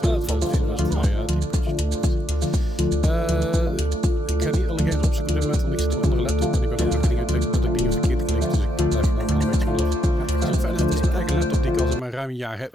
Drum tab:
HH |--x---x---x---x-|--x---x---x---x-|--x---x---x---x-|--x---x---x---x-|
SH |x--xx--xx--xx--x|x--xx--xx--xx--x|x--xx--xx--xx--x|x-xxx-xxx-xxx--x|
BD |o---o---o---o---|o---o---o---o---|o---o---o---o---|o---o---o---o---|

HH |--x---x---x---x-|--x---x---x---x-|
SH |x--xx--xx--xx--x|x--xx--xx--xx--x|
BD |o---o---o---o---|o---o---o---o---|